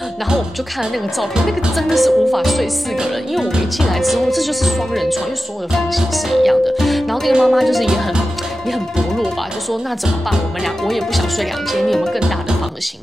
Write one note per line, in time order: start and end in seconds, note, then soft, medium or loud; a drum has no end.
0.00 0.76 F4 medium
0.00 riq soft
0.27 riq medium
0.27 darbuka dum medium
0.41 riq soft
0.41 darbuka ka soft
0.56 riq soft
0.82 riq soft
0.82 darbuka tek medium
0.95 darbuka ka medium
1.08 riq soft
1.08 darbuka tek medium
1.22 riq soft
1.22 darbuka ka medium
1.30 1.37 G4 medium
1.36 1.78 F4 medium
1.36 riq medium
1.36 darbuka dum medium
1.63 riq medium
1.63 darbuka dum medium
1.77 1.92 D#4 medium
1.77 darbuka ka soft
1.89 2.46 C4 medium
1.89 riq soft
1.89 darbuka tek medium
2.44 2.85 D4 loud
2.44 riq medium
2.44 darbuka dum medium
2.57 darbuka ka soft
2.71 darbuka ka soft
2.85 2.99 C4 medium
2.98 3.36 B3 medium
2.98 riq medium
2.98 darbuka tek medium
3.26 riq soft
3.26 darbuka ka soft
3.37 3.49 B3 medium
3.41 riq soft
3.50 3.94 B3 medium
3.50 riq medium
3.50 darbuka dum medium
3.80 riq medium
3.80 darbuka dum medium
3.93 4.05 C4 medium
3.93 darbuka ka soft
4.06 4.12 C4 medium
4.06 riq soft
4.06 darbuka tek medium
4.14 4.21 C4 soft
4.23 4.29 C4 medium
4.30 4.36 C4 soft
4.37 4.43 C4 soft
4.45 4.50 C4 soft
4.52 4.58 C4 soft
4.59 4.65 C4 soft
4.59 darbuka dum medium
4.64 4.72 C4 medium
4.64 riq medium
4.73 4.79 C4 soft
4.73 darbuka ka soft
4.81 4.87 C4 medium
4.88 4.95 C4 medium
4.88 darbuka ka soft
4.96 5.04 C4 medium
5.16 riq soft
5.16 darbuka tek medium
5.44 riq soft
5.44 darbuka ka soft
5.70 6.12 F4 loud
5.70 riq medium
5.70 darbuka dum medium
5.97 riq medium
5.97 darbuka dum medium
6.10 6.26 D#4 medium
6.10 darbuka ka soft
6.24 6.81 C4 medium
6.24 riq soft
6.24 darbuka tek medium
6.79 7.20 D4 loud
6.79 riq medium
6.79 darbuka dum medium
6.92 darbuka ka soft
7.06 darbuka ka soft
7.20 7.60 C4 medium
7.32 riq soft
7.32 darbuka tek medium
7.60 7.74 D#4 medium
7.60 riq soft
7.60 darbuka ka soft
7.75 7.82 F4 medium
7.83 7.88 F4 medium
7.83 darbuka dum medium
7.88 7.96 F4 medium
7.88 riq medium
7.97 8.04 F4 medium
8.06 8.12 F4 medium
8.13 8.18 F4 soft
8.13 riq medium
8.13 darbuka dum medium
8.19 8.26 F4 medium
8.27 8.35 F4 medium
8.27 riq soft
8.27 darbuka ka soft
8.37 8.42 F4 medium
8.41 8.49 F4 medium
8.41 riq soft
8.41 darbuka tek medium
8.50 8.57 F4 medium
8.58 8.65 F4 soft
8.66 8.71 F4 medium
8.66 riq soft
8.66 darbuka ka soft
8.72 8.79 F4 medium
8.80 8.86 F4 medium
8.88 8.93 F4 medium
8.95 9.01 F4 medium
8.95 riq medium
8.95 darbuka dum medium
9.02 9.09 F4 medium
9.10 9.16 F4 medium
9.17 9.23 F4 soft
9.25 9.30 F4 medium
9.25 riq soft
9.31 9.38 F4 medium
9.50 riq medium
9.50 darbuka tek medium
9.79 riq soft
9.91 darbuka ka soft
10.05 riq medium
10.05 darbuka dum medium
10.31 10.58 G#4 loud
10.31 riq medium
10.31 darbuka dum loud
10.58 10.65 G4 medium
10.58 riq soft
10.58 darbuka tek medium
10.66 10.78 G4 medium
10.78 10.90 F4 medium
10.90 11.00 G4 medium
11.01 11.10 F4 medium
11.10 11.23 G4 medium
11.10 11.14 G#4 medium
11.10 darbuka dum medium
11.15 riq medium
11.23 11.38 F4 medium
11.28 riq soft
11.38 11.54 D#4 medium
11.52 11.68 D4 medium
11.66 11.96 C4 medium
11.66 riq soft
11.66 darbuka tek medium
11.93 12.06 D#4 medium
12.06 12.69 F4 medium
12.06 darbuka ka soft
12.22 riq medium
12.22 darbuka dum medium
12.48 riq medium
12.48 darbuka dum medium
12.63 riq soft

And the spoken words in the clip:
然后我们就看了那个照片，那个真的是无法睡四个人，因为我们一进来之后，这就是双人床，因为所有的房型是一样的。然后那个妈妈就是也很也很薄弱吧，就说那怎么办？我们俩我也不想睡两间，你有没有更大的房型？